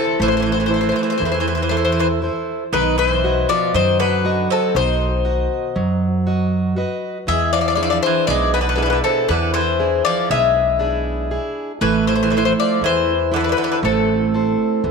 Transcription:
Already playing: C3 E3 E4 A4 C5
0.19 A1 E3 A3 C5
0.28 E3 C5
0.37 E3 C5
0.42 E3 C5
0.52 E3 C5
0.60 E3 C5
0.66 E3 E4 C5
0.70 A4 C5
0.76 E3
0.81 E3 C5
0.89 E3 C5
0.96 E3 C5
1.03 E3 C5
1.10 E3 C5
1.18 E2 E3 C5
1.25 E3 C5
1.32 E3 C5
1.40 E3 C5
1.47 E3 C5
1.55 E3 C5
1.62 E3 C5
1.69 E3 E4 A4 C5
1.77 E3 C5
1.85 E3 C5
1.92 E3 C5
1.99 E3 C5
2.22 E4 A4 C5
2.73 B1 B2 D#3 B4
2.98 E3 B4
3.10 C5
3.24 F#4 B4 D#5
3.49 F3 D5
3.74 F#2 D#3 F#3 C5
3.99 D3 B4
4.25 F#4 D#5
4.50 C3 A4
4.75 B1 B2 D#3 C5
5.25 F#4 D#5
5.76 F#2 F#3
6.27 F#4 D#5
6.76 F#4 B4 D#5
7.27 E2 E3 G#3 E5
7.53 F3 D5
7.61 F3 D5
7.68 F3 D5
7.75 F3 D4 E4 G#4 D5
7.83 F3 D5
7.90 F3 D5
8.03 E3 C5
8.27 B1 B2 G#3 D5
8.54 D3 B4
8.61 D3 B4
8.69 D3 B4
8.76 D3 D4 E4 G#4 B4
8.82 D3 B4
8.90 D3 B4
9.04 C3 A4
9.29 E2 D3 E3 B4
9.54 E3 C5
9.79 D4 E4 G#4
10.05 F3 D5
10.30 B1 B2 G#3 E5
10.79 D4 E4 G#4
11.31 D4 E4 G#4
11.81 A1 E3 A3 B4
12.07 E3 C5
12.15 E3 C5
12.23 E3 C5
12.30 E3 E4 A4 C5
12.37 E3 C5
12.45 E3 C5
12.60 F3 D5
12.81 E2 E3
12.86 C5
13.32 D3 E4 A4 C5
13.36 B4
13.40 D3 B4
13.49 D3 B4
13.57 D3 B4
13.64 D3 B4
13.71 D3 B4
13.83 A1 C3 A3 A4
14.34 E4 A4 C5
14.84 E2 E3

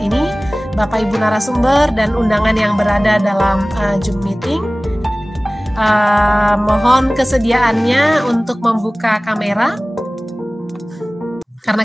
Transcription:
Already playing: D3 G3 A#3 G4
0.11 G1 G2 D5 G5, kick, closed hi-hat
0.32 G2, closed hi-hat
0.42 G1, kick, closed hi-hat
0.52 G2 C5
0.63 G2
0.73 G1 G2, kick
0.83 closed hi-hat
0.93 G2 A#4 F5, closed hi-hat
1.14 G2 G5, cross-stick, clap
1.35 G3
1.55 G1 D3 D5, kick, closed hi-hat
1.76 D#2 D#3 F3 F4 G5, kick, closed hi-hat
1.96 D2 F3 C6
2.06 D#2, kick, closed hi-hat
2.17 F3 F5
2.27 D#3
2.37 D#2 F3, kick, closed hi-hat
2.58 A#2 F3, clap, closed hi-hat
2.73 D#2
2.78 F3 F5, closed hi-hat
2.89 D#2, kick, closed hi-hat
2.99 A#2 A#3 D#5
3.19 G3 D5, closed hi-hat
3.40 D#2 F3 C5 A#5, kick, closed hi-hat
3.61 F3, closed hi-hat
3.71 D#3, kick, closed hi-hat
3.81 F3 A#4
4.02 A#2 F3, kick
4.12 closed hi-hat
4.22 F3, closed hi-hat
4.43 D#2 F3 A4, cross-stick, clap
4.63 A#3 A#4
4.84 D#2 G3 A4, kick, closed hi-hat
5.04 G1 G2 D3 G3 A#3 G4 A5, kick, closed hi-hat
5.25 A1 G2 A5
5.35 G1, kick, closed hi-hat
5.45 G2 G5
5.56 G2
5.66 G1 G2, kick, closed hi-hat
5.87 G2 A#2, clap, closed hi-hat
6.07 G2 G5, closed hi-hat
6.17 G1, kick, closed hi-hat
6.28 G1 G3 F5
6.48 D3 D#5, closed hi-hat
6.68 G1 G2 D5 G5, kick, closed hi-hat
6.89 G2, closed hi-hat
7.00 G1, kick, closed hi-hat
7.10 G2 C5
7.20 G2
7.30 G1 G2, kick
7.41 closed hi-hat
7.51 G2 A#4 F5, snare, closed hi-hat
7.58 snare
7.65 snare
7.71 G2 G5, snare
7.78 snare
7.85 snare
7.92 G3, snare
7.99 snare
8.06 snare
8.12 D3 D5, snare, closed hi-hat
8.19 snare
8.26 snare
8.33 D#3 F3 G3 A#3 F4 G5, closed hi-hat
8.53 F3
8.64 closed hi-hat
8.74 F3 F5
8.94 F3, closed hi-hat
9.15 F3, closed hi-hat
9.36 F3 F5, closed hi-hat
9.46 closed hi-hat
9.56 A#3 D#5
9.77 G3 D5, closed hi-hat
9.97 F3 C5, closed hi-hat
10.18 F3, closed hi-hat
10.28 closed hi-hat
10.39 F3 A#4
10.59 F3
10.69 closed hi-hat
10.80 F3, closed hi-hat
11.00 F3 A4
11.21 A#3 A#4

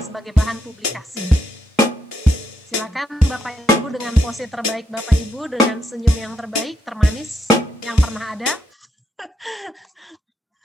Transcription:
0.37 kick, open hi-hat
0.84 closed hi-hat
1.17 open hi-hat
1.31 kick, open hi-hat
1.79 cross-stick, closed hi-hat
2.11 open hi-hat
2.26 kick, open hi-hat
2.74 closed hi-hat
3.21 kick, open hi-hat
3.69 cross-stick, closed hi-hat
4.00 open hi-hat
4.16 kick, open hi-hat
4.64 closed hi-hat
4.97 open hi-hat
5.12 kick, open hi-hat
5.60 cross-stick, closed hi-hat
6.07 kick, open hi-hat
6.55 closed hi-hat
7.03 kick, open hi-hat
7.50 cross-stick, closed hi-hat
7.82 open hi-hat
7.98 kick, open hi-hat
8.46 closed hi-hat

